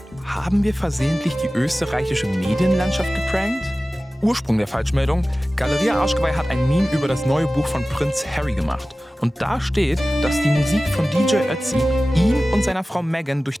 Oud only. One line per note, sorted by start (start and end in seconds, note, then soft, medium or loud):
0.99 1.26 D4 medium
1.28 1.88 C4 medium
1.86 2.46 A3 medium
2.44 2.51 C4 medium
2.52 2.58 D4 medium
2.58 3.02 C4 medium
3.02 3.85 E4 medium
5.64 5.93 D4 medium
5.93 6.38 C4 medium
6.37 6.52 B3 medium
6.52 6.79 C4 medium
6.80 7.08 D4 medium
7.08 9.08 C4 medium
9.99 10.55 D4 medium
10.56 10.77 D4 medium
11.15 11.44 C4 medium
11.43 11.73 B3 medium
11.74 12.33 C4 medium
12.31 12.72 B3 medium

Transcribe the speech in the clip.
haben wir versehentlich die österreichische Medienlandschaft geprankt? Ursprung der Falschmeldung, Galeria Arschgeweih hat ein Meme über das neue Buch von Prinz Harry gemacht. Und da steht, dass die Musik von DJ Ötzi ihm und seiner Frau Megan durch